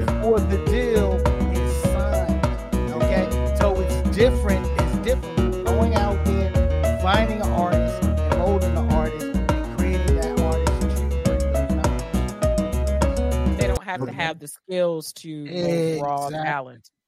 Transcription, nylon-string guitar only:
0.08 A#2
0.22 A#3
0.37 A#2
0.52 D#3
0.66 B2
0.81 E3
0.96 B2
1.11 G#3
1.26 B2
1.40 B3
1.55 B2
1.70 E3
1.84 B2
1.99 G#3
2.14 B2
2.29 E3
2.43 B2
2.58 G#3
2.72 B2
2.87 B3
3.02 B2
3.16 E3
3.31 B2
3.46 G#3
3.60 B2
3.75 E3
3.90 B2
4.05 G#3
4.19 B2
4.34 B3
4.49 B2
4.64 E3
4.78 B2
4.93 G#3
5.08 B2
5.23 E3
5.37 A#2
5.52 F#3
5.67 A#2
5.82 A#3
5.96 A#2
6.11 D#3
6.26 A#2
6.41 F#3
6.55 A#2
6.70 D#3
6.85 A#2
7.00 F#3
7.14 A#2
7.29 A#3
7.44 A#2
7.58 D#3
7.73 A#2
7.88 F#3
8.02 A#2
8.17 D#3
8.32 A#2
8.47 F#3
8.62 A#2
8.76 A#3
8.91 A#2
9.05 D#3
9.20 C#4
9.35 D#4
9.49 D#4
9.64 A#2
9.79 C#3
9.93 F#3
10.08 C#3
10.22 B3
10.37 B2
10.52 E3
10.67 B2
10.81 G#3
10.96 B2
11.11 E3
11.25 B2
11.40 G#3
11.55 C#3
11.70 B3
11.84 B2
11.99 E3
12.14 B2
12.29 G#3
12.43 B2
12.58 E3
12.73 B2
12.88 G#3
13.02 C#3
13.17 B3
13.31 B2
13.47 E3
13.61 B2

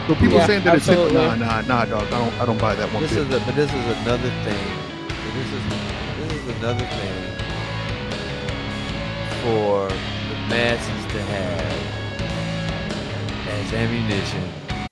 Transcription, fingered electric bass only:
0.10 E1
0.31 C#1
1.10 D1
1.30 C#1
1.50 muted fingered electric bass stroke
1.70 C#1
2.00 F#1
2.11 C#1
2.60 A1
3.09 G#1
3.20 C#1
3.51 C#1
3.69 C#1
4.10 A1
4.50 D1
5.10 C#1
5.89 D1
6.09 C#1
6.30 muted fingered electric bass stroke
6.50 C#1
6.80 F#1
6.90 C#1
7.40 A1
7.89 G#1
7.99 C#1
8.29 C#1
8.49 C#1
8.89 A1
9.30 D1
9.90 C#1
10.69 D1
10.89 C#1
11.10 muted fingered electric bass stroke
11.29 C#1
11.59 F#1
11.69 C#1
12.19 A1
12.69 G#1
12.80 C#1
13.10 C#1
13.29 C#1
13.69 A1
14.10 D1
14.70 C#1

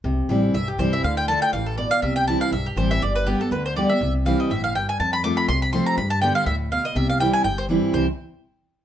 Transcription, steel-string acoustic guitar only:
0.04 C3
0.29 E3 G3 C4 E4
0.55 G2
0.78 E3 G3 C4 E4
1.04 D3
1.28 D3 A3 D4 F4
1.54 E3
1.78 B2
2.03 C3
2.27 E3 G3 C4 E4
2.52 G2
2.76 E3 G3 C4 E4
3.02 G2
3.26 D3 G3 B3 G4
3.39 B3 G4
3.51 D3
3.76 D3 G3 B3 G4
3.89 B3 G4
4.01 C3
4.26 E3 G3 C4 E4
4.51 A2
4.75 G2
5.00 F2
5.24 F3 A3 C4 F4
5.49 C3
5.73 F3 A3 C4 F4
5.98 G2
6.22 D3 G3 B3 G4
6.47 A2
6.72 B2
6.96 C3
7.20 E3 G3 C4 E4
7.45 G2
7.69 E3 G3 C4 E4
7.93 C3 E3 G3 C4 E4

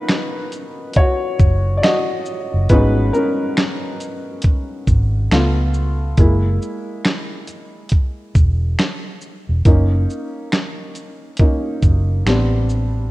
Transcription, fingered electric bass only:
1.40 F#1
2.54 F#1
2.70 G#1
4.88 G#1
5.31 C#2
6.18 F#1
8.36 E1
9.49 E1
9.66 F#1
11.83 F#1
12.26 A1

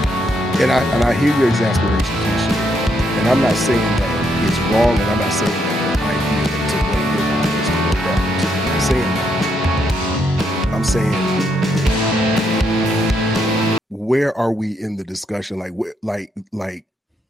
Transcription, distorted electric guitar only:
2.00 A2 E3 A3 C4 E4
2.25 A3 C4 E4
2.75 A3 C4 E4
2.99 A2 E3 A3 C4 E4
3.24 A3 C4 E4
3.49 E3 A3 C4 E4
3.73 A3 C4 E4
3.97 E3 G3 B3 E4
4.21 G3 B3 E4
4.71 G3 B3 E4
4.96 E3 G3 B3 E4
5.21 G3 B3 E4
5.45 E3 G3 B3 E4
5.70 G3 B3 E4
5.95 D3 F#3 A3 D4
6.20 F#3 A3 D4
6.69 F#3 A3 D4
6.93 D3 F#3 A3 D4
7.18 F#3 A3 D4
7.42 D3 F#3 A3 D4
7.67 F#3 A3 D4
7.92 F#2 C#3 F#3 A3 C#4
8.17 F#3 A3 C#4
8.66 F#3 A3 C#4
8.91 F#2 C#3 F#3 A3 C#4
9.16 F#3 A3 C#4
9.40 C#3 F#3 A3 C#4
9.65 F#3 A3 C#4
9.90 F#2 C#3 F#3
10.14 F#2 C#3
10.38 F#2 C#3 F#3
10.62 F#2 C#3
10.88 F#2 C#3
11.12 F#2 C#3 F#3
11.37 F#2 C#3
11.62 F#2 C#3
11.86 A2 E3 A3 C4 E4
12.11 A3 C4 E4
12.35 A2 E3 A3 C4 E4
12.60 A3 C4 E4
13.10 A3 C4 E4
13.34 E3 A3 C4 E4

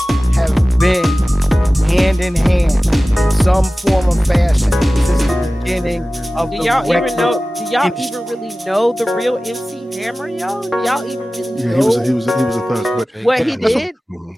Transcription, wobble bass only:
0.09 B1
0.47 B1
0.57 B1
1.18 B1
1.28 F#1
1.51 G#1
1.75 G#1
2.36 F#1
2.83 G#1
3.16 G#1
3.87 G#1
4.25 G#1
4.35 G#1
4.72 B1
5.05 G#1

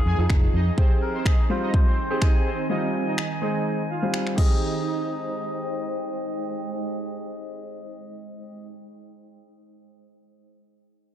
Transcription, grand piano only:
0.18 F3 D#4 G#4
0.78 C4 G4 G#4
1.49 G3 C4 F4
2.10 C4 G4 G#4
2.69 G3 C4 F4
3.42 G#3 C4 G#4
4.02 G3 C4 F4
4.36 C4 G4 G#4

